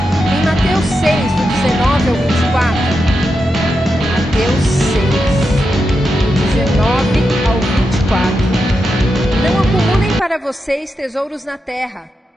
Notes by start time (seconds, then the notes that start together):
Already playing: F#1
0.00 G#5
0.12 F#1, snare
0.21 F#5
0.26 F#1 F#2 C#3 F#3 A3 C#4 F#4, open hi-hat
0.42 F#1 E5, snare
0.56 F#1 F#2 C#3 F#3 A3 C#4 F#4, kick, open hi-hat
0.74 F#1, snare
0.90 F#1 F#5, open hi-hat
1.03 F#1 F#2 C#3 F#3 A3 C#4 F#4 G#5, snare
1.08 F#3
1.21 F#1 A5, open hi-hat
1.38 F#1, snare
1.43 G#5
1.50 F#1 F#2 C#3 F#3 A3 C#4 F#4
1.54 open hi-hat
1.67 F#1 F#5, snare
1.81 E1 E2 B2 E3 G#3 B3 E4, kick, open hi-hat
1.99 E1, snare
2.15 E1 D5, open hi-hat
2.29 E1 E2 B2 E3 G#3 B3 E4 E5, snare
2.43 E1 F#5, open hi-hat
2.58 E1 E5, snare
2.72 E3 F#5
2.76 E1 E2 B2 G#3 B3 E4, open hi-hat
2.88 E1 E5, snare
3.07 E1 E2 B2 E3 G#3 B3 E4, kick, open hi-hat
3.23 E1, snare
3.38 E1, open hi-hat
3.54 E1 E2 B2 E3 G#3 B3 E4, snare
3.70 E1, open hi-hat
3.85 E1, snare
4.00 E1 E2 B2 E3 G#3 B3 E4, snare
4.16 F1, snare
4.33 F#1 F#2 C#3 F#3, kick, crash
4.47 E2 F#2 C#3, snare
4.65 F#1 F#2 C#3 F#4, kick, crash
4.80 F#2 C#3 F#3 A4, snare
4.95 F#1 F#2 C#3 B4, kick, crash
5.11 F#1 F#2 C#3 F#3 C#5, snare
5.27 F#1 F#2 C#3, kick, crash
5.41 C#2 F#2 C#3 B4, snare
5.50 kick
5.57 F#1 F#2 C#3 F#3 A4, kick, crash
5.73 F#2 C#3 F#4, snare
5.89 F#1 F#2 C#3 A4, kick, crash
6.04 F#1 F#2 C#3 F#3 F#4, snare
6.20 C#2 F#2 C#3, kick, crash
6.36 F#1 F#2 C#3 F#3, snare
6.51 F#1 F#2 C#3 C#5, kick, crash
6.67 F#1 F#2 C#3 B4, snare
6.75 kick
6.82 B1 B2 F#3 B3 B4, kick, crash
6.99 A2 B2 F#3 B4, snare
7.14 B1 B2 F#3 B4, kick, crash
7.30 B2 F#3 B3, snare
7.46 B1 B2 F#3, kick, crash
7.61 B1 B2 F#3 B3, snare
7.77 B1 B2 F#3, kick, crash
7.92 F#1 B2 F#3, snare
8.01 kick
8.08 B1 B2 F#3 B3, kick, crash
8.23 B2 F#3, snare
8.39 B1 B2 F#3, kick, crash
8.53 B1 B2 F#3 B3, snare
8.68 F#2 B2 F#3, kick, crash
8.83 B1 B2 F#3 B3, snare
9.00 B1 B2 F#3 B4, kick, crash
9.15 B1 B2 F#3 B4, snare
9.24 kick
9.31 A1 A2 E3 A3 B4, kick, crash
9.47 F#2 A2 E3 B4, snare
9.64 A1 A2 E3 A4, kick, crash
9.79 A2 E3 A3, snare
9.94 A1 A2 E3, kick, crash
10.08 A1 A2 E3 A3 B4, snare